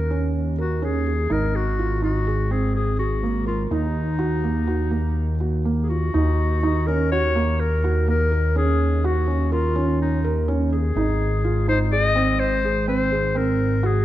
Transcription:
Already playing: analog synth bass D#2, clarinet A#4
0.10 felt piano C#4
0.58 clarinet F#4, felt piano A#4
0.82 felt piano C#4, clarinet G#4
1.06 felt piano G#4
1.30 analog synth bass G#1, felt piano D#4, clarinet A#4
1.56 clarinet F#4
1.79 felt piano F4
2.02 felt piano D#4, clarinet F#4
2.27 felt piano G#4
2.51 felt piano C4, clarinet G#4
2.76 clarinet G#4
2.99 clarinet F#4, felt piano G#4
3.23 felt piano A#3
3.46 clarinet F4, felt piano A#4
3.65 clarinet F4
3.71 analog synth bass D#2, felt piano D#4, clarinet D#4
4.19 felt piano F#4
4.44 felt piano A#3
4.67 felt piano F#4
4.91 felt piano A#3
5.40 felt piano F#4
5.65 felt piano A#3
5.83 clarinet G#4
5.89 felt piano F4, clarinet F#4
6.14 analog synth bass D#2, felt piano D#4
6.63 felt piano D#4
6.87 felt piano C#4, clarinet A#4
7.12 felt piano F#4, clarinet C#5
7.36 felt piano A#3
7.60 clarinet A#4
7.84 felt piano F#4
8.08 felt piano A#3, clarinet A#4
8.32 felt piano A#4
8.56 felt piano C#4, clarinet G#4
9.04 felt piano F#4, clarinet F#4
9.27 felt piano C#4
9.52 clarinet F4, felt piano A#4
9.76 felt piano C#4
10.02 clarinet D#4
10.24 felt piano A#4
10.48 felt piano C#4
10.72 clarinet G#4, felt piano G#4
10.96 analog synth bass G#1, felt piano D#4
11.44 felt piano F4
11.68 felt piano D#4, clarinet C5
11.92 felt piano G#4, clarinet D#5
12.15 felt piano C4
12.40 clarinet C5
12.65 felt piano G#4
12.88 felt piano C4, clarinet C5
13.12 felt piano G#4
13.35 felt piano C4, clarinet A#4
13.83 felt piano F#4, clarinet G#4

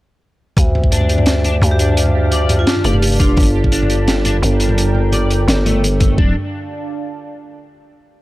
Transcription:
0.57 808-style bass D2, analog synth pad D4, synth texture G4, kick, closed hi-hat, mid tom
0.67 analog synth pad D5
0.75 mid tom
0.84 kick
0.92 clean electric guitar D4, closed hi-hat
0.98 analog synth pad A5, mid tom
1.09 closed hi-hat
1.18 mid tom
1.26 snare, closed hi-hat
1.31 analog synth pad F5
1.44 clean electric guitar D4, closed hi-hat, mid tom
1.62 808-style bass D2, closed hi-hat, mid tom
1.71 vibraphone G4
1.79 clean electric guitar D4, closed hi-hat
1.89 mid tom
1.97 closed hi-hat
2.06 mid tom
2.31 clean electric guitar D5, closed hi-hat, mid tom
2.49 closed hi-hat, mid tom
2.59 vibraphone F4
2.67 snare, closed hi-hat
2.76 mid tom
2.84 808-style bass F1, clean electric guitar D5, closed hi-hat
2.93 mid tom
3.02 closed hi-hat
3.07 closed hi-hat
3.12 closed hi-hat
3.16 clean electric guitar F4, closed hi-hat
3.20 vibraphone D4, kick, closed hi-hat, mid tom
3.29 vibraphone D4
3.37 808-style bass G1, analog synth pad G3, kick, closed hi-hat, mid tom
3.40 closed hi-hat
3.42 closed hi-hat
3.64 kick, mid tom
3.72 clean electric guitar D4, closed hi-hat
3.82 mid tom
3.90 closed hi-hat
4.00 analog synth pad A#4
4.08 analog synth pad G5, snare, closed hi-hat, mid tom
4.25 clean electric guitar D4, closed hi-hat, mid tom
4.43 808-style bass G1, closed hi-hat
4.60 clean electric guitar D4, closed hi-hat
4.69 mid tom
4.78 closed hi-hat
4.95 mid tom
5.12 clean electric guitar D5, closed hi-hat, mid tom
5.30 closed hi-hat
5.48 808-style bass G1, snare, closed hi-hat
5.58 mid tom
5.63 clean electric guitar A3, closed hi-hat, mid tom
5.69 mid tom
5.83 closed hi-hat, mid tom
6.00 clean electric guitar A3, kick, closed hi-hat, mid tom
6.18 808-style bass D1, clean electric guitar D4, analog synth pad D4, kick
6.24 analog synth pad D5
6.29 analog synth pad F5
6.34 analog synth pad A5

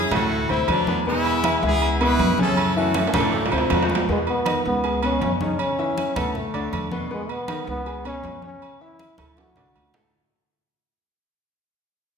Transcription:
Already playing: horn section C#4 E4 G#4
0.11 upright bass D2, grand piano A2 A3 A4, horn section A3 C4 F#4, high conga, low conga, low agogo
0.31 high conga
0.49 upright bass D2, grand piano C3 C4 C5, horn section E4, high conga, low agogo
0.68 upright bass E2, horn section F#3 A3 D4, high conga, low agogo
0.87 grand piano B3 B4 B5, high conga
1.06 grand piano B2 B3 B4, horn section G#3 B3 E4, high conga
1.25 high conga, low agogo
1.44 grand piano E3 E4 E5, high conga, low agogo
1.63 upright bass C#2, grand piano E3 E4 E5, horn section B3 E4 G#4
1.82 high conga, low agogo
2.00 grand piano B2 B3 B4, horn section E4 G#4 B4, high conga, low agogo
2.19 upright bass F#2, high conga, low agogo
2.38 grand piano C#3 C#4 C#5, horn section C#4 E4 A4, high conga
2.57 high conga, low agogo
2.76 grand piano E3 E4 E5, horn section A3 C#4 F#4, high conga
2.94 high conga, high timbale, low agogo
3.07 high timbale
3.14 upright bass D2, grand piano A2 A3 A4, horn section F#3 A3 D4, high conga, low conga, low agogo
3.20 high timbale
3.33 high conga, high timbale
3.46 low timbale
3.52 upright bass D2, grand piano C3 C4 C5, horn section E4, high conga, low agogo
3.58 low timbale
3.70 upright bass E2, horn section A3 C4 F#4, high conga, low timbale, low agogo
3.83 low timbale
3.89 grand piano B3 B4 B5, high conga
3.95 low timbale
4.08 upright bass E2, grand piano B2 B3 B4, trombone G#3, high conga
4.27 trombone B3, high conga, low agogo
4.46 grand piano D#3 D#4 D#5, high conga, low agogo
4.65 upright bass C#2, trombone B3
4.84 grand piano G#3 G#4 G#5, high conga, low agogo
5.03 grand piano B2 B3 B4, trombone C#4, high conga, low agogo
5.21 upright bass F#2, trombone C#4, high conga, low timbale, low agogo
5.41 grand piano C#3 C#4 C#5, trombone D#4, high conga
5.59 trombone C#4, high conga, low agogo
5.79 grand piano E3 E4 E5, high conga
5.98 high conga, low agogo
6.16 upright bass D2, grand piano A3 A4 A5, trombone B3, high conga, low conga, low agogo
6.35 trombone A3, high conga, low conga
6.54 upright bass D2, grand piano D3 D4 D5, high conga, low agogo
6.73 upright bass E2, high conga, low agogo
6.92 grand piano B2 B3 B4, high conga
7.11 grand piano B2 B3 B4, trombone G#3, high conga
7.29 trombone B3, high conga, low agogo
7.48 grand piano D#3 D#4 D#5, high conga, low agogo
7.67 upright bass C#2, trombone B3
7.86 grand piano G#3 G#4 G#5, high conga, low agogo
8.05 grand piano B2 B3 B4, trombone C#4, high conga, low agogo
8.24 upright bass F#2, high conga, low timbale, low agogo
8.42 grand piano C#3 C#4 C#5, trombone C#4, high conga
8.61 high conga, low agogo
8.80 grand piano E3 E4 E5, trombone E4, high conga
8.99 high conga, low agogo
9.18 upright bass D2, grand piano A3 A4 A5, trombone E4, high conga, low conga, low agogo
9.37 trombone F#4, high conga, high timbale
9.56 upright bass C2, grand piano D3 D4 D5, low conga, high timbale, low agogo
9.76 upright bass D2, low timbale, low agogo
9.94 grand piano A2 A3 A4, low conga, low timbale

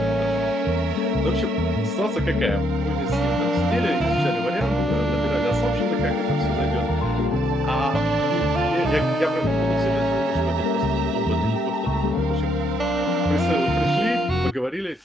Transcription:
Already playing: fingered electric bass A1, tine electric piano G3 A#3 C#4 A4, tenor saxophone C#4, string section C#4 A#4 E5
0.67 fingered electric bass E2
0.96 tine electric piano G3 A#3 C#4 A4
1.15 fingered electric bass C#2
1.58 fingered electric bass E2
1.75 fingered electric bass A2
2.19 fingered electric bass C#2
2.34 tine electric piano G3 A#3 C#4 A4
2.47 fingered electric bass D2, tine electric piano F#3 C4 D4 A#4, string section C4 A#4 F5
3.09 fingered electric bass C2, tenor saxophone D4
3.38 tine electric piano F3 C4 D4 A#4
3.57 fingered electric bass F2
3.71 tenor saxophone F4
4.00 fingered electric bass D2, tenor saxophone F4
4.18 fingered electric bass D3
4.60 fingered electric bass C2, tenor saxophone D4
4.77 tine electric piano F#3 C4 D4 F#4
4.89 fingered electric bass D2, tine electric piano G3 A#3 F4 A4, string section D4 A#4 F5
5.51 fingered electric bass A#1
5.79 tine electric piano G3 A#3 F4 A4 F5
5.99 fingered electric bass D2
6.11 tine electric piano G5
6.28 fingered electric bass D3, tine electric piano F5
6.40 fingered electric bass D2, tine electric piano G5
6.59 fingered electric bass D2
6.71 tine electric piano A5
6.89 fingered electric bass D#2, tine electric piano A#5
7.01 fingered electric bass A#1, tine electric piano C6
7.18 tine electric piano G3 A#3 F4 G4
7.31 fingered electric bass C2, tine electric piano D#3 C4 D4 A4, string section C4 D5 A5
7.94 fingered electric bass A1, tenor saxophone D4
8.22 tine electric piano C3 C4 A4 D5
8.41 fingered electric bass D2
8.56 tenor saxophone F4
8.85 fingered electric bass C2, tenor saxophone D#4
9.01 fingered electric bass C3
9.43 fingered electric bass A1, tine electric piano G3 A#3 C#4 A4, string section G4 E5 A#5
9.47 tenor saxophone C#4
10.35 fingered electric bass E2
10.64 tine electric piano G3 A#3 C#4 A#4
10.83 fingered electric bass C#2
11.26 fingered electric bass E2
11.44 fingered electric bass A2
11.56 tine electric piano G5
11.73 tine electric piano A5
11.86 fingered electric bass C#2, tine electric piano C#6
12.03 tine electric piano G3 A#3 C#4 A4
12.16 fingered electric bass D2, tine electric piano F#3 C4 D4 A#4, string section C4 A#4 F5
12.77 fingered electric bass C2, tenor saxophone D4
13.07 tine electric piano F3 C4 D4 A#4
13.25 fingered electric bass F2
13.40 tenor saxophone F4
13.68 fingered electric bass D2
13.85 fingered electric bass D3
14.29 fingered electric bass F1, tenor saxophone F#4
14.45 tine electric piano F#3 C4 D4 A#4

